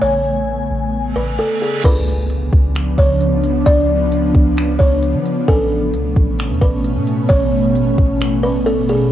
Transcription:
Already playing: ambient pad C#3 A3 B3 G#5
0.02 808-style bass A1, kalimba C#5
0.71 808-style bass A1
0.93 reverse cymbal
1.16 808-style bass A1, kalimba B4
1.39 kalimba A4
1.62 kalimba G#4
1.84 808-style bass C#2, ambient pad C#3 F3 B3 D4, marimba D4 F4 B5, kalimba B4, kick, closed hi-hat, crash, impact
2.30 closed hi-hat
2.53 808-style bass C#2, kick
2.75 finger snap, closed hi-hat
2.98 808-style bass C#2, kalimba C#5, kick
3.21 closed hi-hat
3.44 closed hi-hat
3.66 808-style bass C#2, kalimba D5, kick, closed hi-hat
4.12 closed hi-hat
4.35 808-style bass C#2, kick
4.57 finger snap, closed hi-hat
4.79 808-style bass C#2, kalimba C#5, kick
5.03 closed hi-hat
5.14 808-style bass F3
5.25 closed hi-hat
5.48 808-style bass A1, ambient pad B2 A3 B3 C#4, marimba C#4 B4 G#5, kalimba A4, kick, closed hi-hat
5.94 808-style bass C#2, closed hi-hat
6.16 808-style bass A1, kick
6.39 finger snap, closed hi-hat
6.50 808-style bass E2
6.61 808-style bass A1, kalimba B4, kick
6.84 closed hi-hat
6.96 808-style bass A2
7.07 closed hi-hat
7.29 808-style bass A1, kalimba C#5, kick, closed hi-hat
7.75 closed hi-hat
7.98 808-style bass A1, kick
8.21 finger snap, closed hi-hat
8.43 kalimba B4
8.66 kalimba A4, closed hi-hat
8.89 kalimba G#4, closed hi-hat

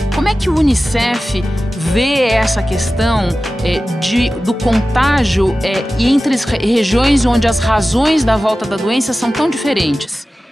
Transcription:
Already playing: analog synth pad B2 G3 A3, nylon-string guitar G3
0.00 fingered electric bass G1, nylon-string guitar F#4 A4 E5
0.13 nylon-string guitar F#5, clap, open hi-hat, muted conga, cabasa
0.28 cabasa
0.40 fingered electric bass D2, nylon-string guitar G3 F#4 A4 B4, kick, cabasa
0.56 kick, open hi-hat, muted conga, low conga, cabasa
0.70 kick, open hi-hat, cabasa
0.84 fingered electric bass G1, nylon-string guitar G3 F#4 A4 B4, muted conga, high conga, cabasa
0.99 nylon-string guitar G3 F#4 A4 D5, cabasa
1.15 clap, open hi-hat, cabasa
1.28 fingered electric bass G1, open hi-hat, muted conga, cabasa
1.42 nylon-string guitar G3 F#4 A4 B4, cabasa
1.57 muted conga, cabasa
1.72 open hi-hat, cabasa
1.85 fingered electric bass A1, analog synth pad C#3 G3 B3 F#5, nylon-string guitar A3 G4 B4 C#5 F#5, kick, open hi-hat, muted conga, cabasa
2.02 cabasa
2.15 muted conga, cabasa
2.28 fingered electric bass A1, nylon-string guitar A3 G4 B4 C#5 A5, open hi-hat, cabasa
2.44 nylon-string guitar E5, clap, open hi-hat, cabasa
2.58 muted conga, cabasa
2.72 fingered electric bass E1, nylon-string guitar A3 G4 B4 C#5 D5 F#5, cabasa
2.87 kick, open hi-hat, muted conga, low conga, cabasa
3.01 nylon-string guitar C#5, kick, open hi-hat, cabasa
3.15 fingered electric bass A1, nylon-string guitar A3 G4 B4 C#5 F#5, high conga, cabasa
3.30 nylon-string guitar B4, kick, muted conga, cabasa
3.44 nylon-string guitar A3 G4 B4 C#5 F#5, clap, open hi-hat, cabasa
3.59 fingered electric bass A1, open hi-hat, muted conga, cabasa
3.73 nylon-string guitar A3 G4 B4 C#5 G5, cabasa
3.87 nylon-string guitar A3 G4 B4 C#5 G5, cabasa
4.02 open hi-hat, muted conga, cabasa
4.16 fingered electric bass A1, nylon-string guitar A3 G4 B4 C#5 F#5, kick, open hi-hat, cabasa
4.31 muted conga, cabasa
4.45 nylon-string guitar A4, cabasa
4.60 fingered electric bass A1, nylon-string guitar A3 G4 B4 C#5 A5, open hi-hat, cabasa
4.74 clap, open hi-hat, muted conga, cabasa
4.89 cabasa
5.03 fingered electric bass E1, nylon-string guitar A3 G4 B4 C#5 F#5, muted conga, cabasa
5.18 kick, open hi-hat, low conga, cabasa
5.32 kick, open hi-hat, cabasa
5.46 fingered electric bass A1, nylon-string guitar A3 G4 B4 C#5 F#5, muted conga, high conga, cabasa
5.61 cabasa
5.75 nylon-string guitar A3 G4 B4 C#5 F#5, clap, open hi-hat, muted conga, cabasa
5.89 fingered electric bass A1, open hi-hat, cabasa
6.03 nylon-string guitar A3 G4 B4 C#5 G5, cabasa
6.17 nylon-string guitar A3 G4 B4 C#5 G5, muted conga, cabasa
6.33 open hi-hat, cabasa
6.46 fingered electric bass A1, nylon-string guitar A3 F4 G4 C5 E5, analog synth pad A3 F4, kick, open hi-hat, muted conga, cabasa
6.62 cabasa
6.76 nylon-string guitar C5, cabasa
6.90 fingered electric bass A1, nylon-string guitar A3 F4 G4 G5, open hi-hat, muted conga, cabasa
7.05 nylon-string guitar C5, clap, open hi-hat, cabasa
7.20 muted conga, cabasa
7.32 fingered electric bass E1, nylon-string guitar A3 F4 G4 D5 E5, cabasa
7.48 kick, open hi-hat, low conga, cabasa
7.63 nylon-string guitar E5, kick, open hi-hat, muted conga, cabasa
7.76 fingered electric bass A1, nylon-string guitar A3 F4 G4 E5, high conga, cabasa
7.92 kick, muted conga, cabasa
8.05 nylon-string guitar A3 F4 G4 E5, clap, open hi-hat, cabasa
8.20 fingered electric bass A1, open hi-hat, cabasa
8.35 nylon-string guitar A3 F4 G4 F5, muted conga, cabasa
8.49 nylon-string guitar A3 F4 G4 C5 F5, cabasa
8.64 open hi-hat, muted conga, cabasa
8.78 nylon-string guitar A3 F4 G4 B4 E5, open hi-hat, cabasa
8.93 cabasa
9.07 muted conga, cabasa
9.22 nylon-string guitar A3 F4 G4 G5, open hi-hat, cabasa
9.30 nylon-string guitar B4
9.36 nylon-string guitar A4, clap, open hi-hat, muted conga, cabasa
9.51 cabasa
9.64 nylon-string guitar A3 F4 G4 E5, cabasa
9.80 open hi-hat, muted conga, high conga, low conga, cabasa
9.94 open hi-hat, cabasa

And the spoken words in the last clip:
Como é que o Unicef vê essa questão é, de, do contágio é, entre as regiões onde as razões da volta volta da doença são tão diferentes?